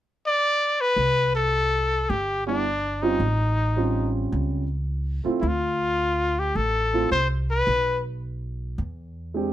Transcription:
0.26 D5
0.81 B4
0.96 C2
1.35 A4
2.10 G1 G4
2.46 G3 B3 D4 E4
3.02 G3 C4 C#4 D#4 F4
3.20 A1
3.76 G3 C4 C#4 F4
4.32 C#2
5.24 A3 C4 E4 F4, muted upright bass stroke
5.40 D2 E4
5.48 F4
6.39 G4
6.55 A1 A4
6.93 A3 C4 E4 F4
7.11 C2 C5
7.51 B4
7.67 B1
8.78 E2
9.34 G#3 C4 D4 G4

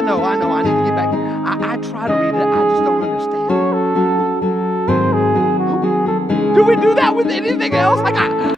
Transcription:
Already playing: A3 C#4 E4 A4
0.17 A3 C#4 E4 A4
0.42 A3 C#4 E4 A4
0.64 G#2 D#3 G#3 C4 D#4 G#4
1.11 G#3 C4 D#4 G#4
1.59 G#3 C4 D#4 G#4
2.07 C#3 E3 G#3 C#4 D#4 G#4 D#5
2.33 G#4
2.54 G#3 C#4 D#4 G#4
2.78 G#3 C#4 D#4 G#4
3.01 G#3 C#4 D#4 G#4
3.49 F#3 C#4 F#4 A4 C#5
3.73 A4
3.95 F#3 C#4 F#4 A4
4.19 C#4 F#4 A4
4.42 F#3 C#4 F#4 A4
4.88 G#2 D#3 F#3 C4 F#4 G#4 C5
5.13 G#4
5.35 F#3 C4 F#4 G#4
5.60 F#4
5.82 F#3 C4 F#4 G#4
6.06 F#3 C4 F#4 G#4 A4
6.29 C#3 E3 G#3 C#4 D#4 G#4
6.76 G#3 C#4 D#4 G#4
7.00 G#3 C#4 D#4 G#4
7.24 G#3 C#4 D#4 G#4
7.48 G#3 C#4 D#4 G#4
7.71 A2 E3 A3 C#4 E4 A4 C#5
7.96 A4
8.04 B4
8.09 A4
8.19 A3 C#4 E4 A4
8.44 A3 C#4 E4 A4

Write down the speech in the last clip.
know, I know. I need to get back in. I, I try to read it, I just don't understand it. Do we do that with anything else? Like I,